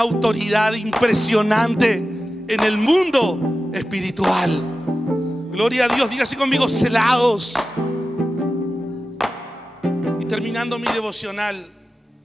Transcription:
0.10 E3 A3 B3 G4
0.94 clap
1.15 E3 A3 B3 G4
1.56 E3 A3 B3 G4
1.75 F3 C4 D4 G4
2.60 clap
3.21 F3 C4 D4 G4
3.41 E3 B3 D4
3.45 G4
4.26 clap
4.45 E3 B3 D4 G4
4.87 E3 B3 D4 G4
5.06 E3 C4 D4 A4
5.91 clap
6.52 E3 C4 D4 A4
6.72 E3 A3 B3
6.76 G4
7.57 clap
7.76 E3 A3 B3 G4
8.18 E3 A3 B3 G4
8.37 F3 C4 D4
8.41 G4
9.22 clap
9.83 F3 C4 D4 G4
10.03 E3 B3 D4 G4
10.88 clap

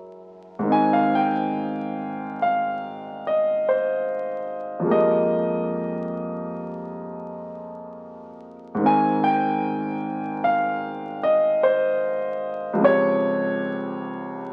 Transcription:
Already playing: F#2 F#3 G#3 C#4 E4
0.59 G#2 D#3
0.65 G#3 C4
0.70 D#4 G#5
0.93 F5
1.15 G5
2.42 F5
3.27 D#5
3.69 C5
4.79 F2 F3
4.85 G#3 A#3
4.90 G4 D#5
8.75 G#2 D#3
8.80 G#3 C4
8.85 A#4 G#5
9.24 G5
10.44 F5
11.23 D#5
11.63 C5
12.73 C#2 F3
12.78 G#3 C4
12.84 G4 C#5

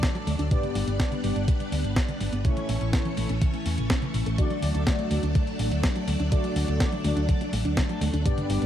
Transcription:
Already playing: F#3 A3 D4 A4 D5
0.03 D3, kick, snare, closed hi-hat
0.15 F#3, closed hi-hat
0.27 D2 A3, open hi-hat
0.39 D2 D4, closed hi-hat
0.51 G2 B2 G3 B3 D4 G4 B4 D5, kick, closed hi-hat
0.63 D3, closed hi-hat
0.75 G1 G3, open hi-hat
0.87 G1 B3, closed hi-hat
1.00 B2, kick, snare, closed hi-hat
1.12 D3, closed hi-hat
1.24 G1 G2 G3 B3 D4 G4 D5, open hi-hat
1.36 G1 B3, closed hi-hat
1.48 B2, kick, closed hi-hat
1.60 D3, closed hi-hat
1.72 D2 G3, open hi-hat
1.84 G1 B3, closed hi-hat
1.96 B2, kick, snare, closed hi-hat
2.08 D3, closed hi-hat
2.21 G1 G3, open hi-hat
2.33 G1 B3, closed hi-hat
2.45 A2 C#3 E3 A3 C#4 E4 A4 C#5, kick, closed hi-hat
2.57 E3, closed hi-hat
2.69 A1 A3, open hi-hat
2.81 A1 C#4, closed hi-hat
2.93 C#3, kick, snare, closed hi-hat
3.05 E3, closed hi-hat
3.17 A1 A2 A3 C#4 E4 C#5, open hi-hat
3.29 A1 C#4, closed hi-hat
3.41 C#3, kick, closed hi-hat
3.54 E3, closed hi-hat
3.66 E2 A3, open hi-hat
3.78 A1 C#3, closed hi-hat
3.90 C#4, kick, snare, closed hi-hat
4.02 C#3, closed hi-hat
4.14 A1 C#3, open hi-hat
4.26 A1 A4, closed hi-hat
4.38 D3 F#3 A3 D4 F#4 D5, kick, closed hi-hat
4.50 F#3, closed hi-hat
4.62 D2 A3, open hi-hat
4.75 D2 D4, closed hi-hat
4.87 D3, kick, snare, closed hi-hat
4.99 F#3, closed hi-hat
5.11 D2 D3 A3 D4 F#4 D5, open hi-hat
5.23 D2 D4, closed hi-hat
5.35 D3, kick, closed hi-hat
5.47 F#3, closed hi-hat
5.59 A1 A3, open hi-hat
5.71 D2 D4, closed hi-hat
5.84 D3, kick, snare, closed hi-hat
5.96 F#3, closed hi-hat
6.08 D2 A3, open hi-hat
6.20 D2 D4, closed hi-hat
6.32 D3 A3 D4 F#4 D5, kick, closed hi-hat
6.44 F#3, closed hi-hat
6.56 D2 A3, open hi-hat
6.68 D2 D4, closed hi-hat
6.80 D3, kick, snare, closed hi-hat
6.92 F#3, closed hi-hat
7.04 D2 D3 A3 D4 F#4 D5, open hi-hat
7.17 D2 D4, closed hi-hat
7.29 D3, kick, closed hi-hat
7.41 F#3, closed hi-hat
7.53 A1 A3, open hi-hat
7.65 D2 D4, closed hi-hat
7.77 D3, kick, snare, closed hi-hat
7.89 F#3, closed hi-hat
8.01 D2 A3, open hi-hat
8.13 D2 D4, closed hi-hat
8.25 G2 B2 G3 B3 D4 G4 B4 D5, kick, closed hi-hat
8.38 D3, closed hi-hat
8.50 G1 G3, open hi-hat
8.62 G1 B3, closed hi-hat

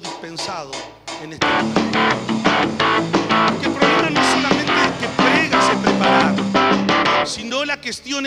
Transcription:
0.05 closed hi-hat
0.38 closed hi-hat
0.73 closed hi-hat
1.08 closed hi-hat
1.42 D1 D2 A2 D3, kick, open hi-hat
1.59 D1 D2 A2, open hi-hat
1.76 D1 D2 A2, snare, open hi-hat
1.93 D1 D2 A2 D3, kick, open hi-hat
2.10 B1 D2 A2, kick, open hi-hat
2.28 D2 A2, open hi-hat
2.45 A1 D2 A2 D3, snare, open hi-hat
2.63 F#1 D2 A2, kick, open hi-hat
2.80 A1 A2 E3 A3, kick, open hi-hat
2.96 A1 A2 E3, open hi-hat
3.13 A1 A2 E3, snare, open hi-hat
3.29 A1 A2 E3 A3, kick, open hi-hat
3.48 G1 A2 E3, kick, open hi-hat
3.65 A2 E3, open hi-hat
3.82 E2 A2 E3 A3, snare, open hi-hat
3.99 C#2 A2 E3, kick, open hi-hat
4.16 F1 F2 C3 F3, kick, crash
4.34 F1 F2 C3, open hi-hat
4.51 F1 F2 C3, snare, open hi-hat
4.67 F1 F2 C3 F3, kick, open hi-hat
4.84 D1 F2 C3, kick, open hi-hat
5.02 F2 C3, open hi-hat
5.18 C2 F2 C3 F3, snare, open hi-hat
5.36 A1 F2 C3, kick, open hi-hat
5.53 C2 C3 G3 C4, kick, open hi-hat
5.70 C2 C3 G3, open hi-hat
5.86 C2 C3 G3, snare, open hi-hat
6.04 C2 C3 G3 C4, kick, open hi-hat
6.20 A1 C3 G3, kick, open hi-hat
6.37 C3 G3, open hi-hat
6.54 G1 C3 G3 C4, snare
6.71 E1 C3 G3, snare
6.89 D1 D2 A2 D3, kick, snare
7.05 D1 D2 A2 D3, kick, crash

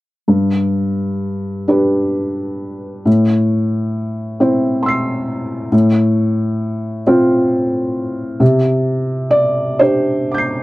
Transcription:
0.28 G2
1.68 D4 G4 B4
3.05 A2
4.40 C4 E4 C5
4.83 C6 E6
4.88 C7
5.72 A2
7.07 C4 F4 C5
8.40 C3
9.31 D5
9.79 D4 G4 C5
10.32 D6 G6
10.38 C7

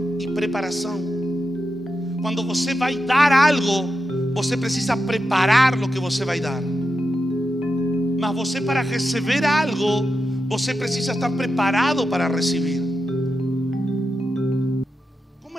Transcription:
Already playing: F3 G#4
0.27 C4 F4
0.59 G#4
0.75 C4
0.91 F3
1.07 G#4
1.23 C4
1.55 G4
1.86 F3
2.19 C4
2.35 F4
2.50 C4
2.66 C4
2.83 G#4
3.14 F3 C4
3.30 G#4
3.46 C4
4.09 C3 G4
4.41 C4
4.74 G3
4.89 G4
5.22 C4
5.37 C3 G4
5.53 C4
6.17 G#4
6.35 F3
6.66 C4
6.82 F4
6.99 C4
7.14 C4
7.30 G#4
7.62 F3 C4
7.78 G#4
7.94 C4
8.59 C3 G4
8.91 C4
9.24 G3
9.40 G4
9.72 C4
9.87 C3 G4
10.03 C4
10.68 G#4
10.85 F3
11.16 C4
11.32 F4
11.49 C4
11.65 C4
11.80 G#4
12.12 F3 C4
12.28 G#4
12.44 C4
13.08 C3 G4
13.40 C4
13.73 G3
13.88 G4
14.20 C4
14.36 C3 G4
14.52 C4

